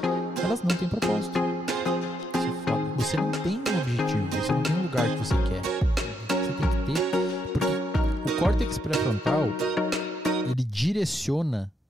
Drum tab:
SD |----o-o---o-----|----o-o-----o---|----o-o---o-----|------o----ro---|
BD |----------------|----------------|o--o----o-------|o--o------------|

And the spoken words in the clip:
Elas não têm propósito. Isso é foda. Você não tem um objetivo, você não tem um lugar que você quer. Uhum. Você tem que ter. Porque o córtex pré-frontal, ele direciona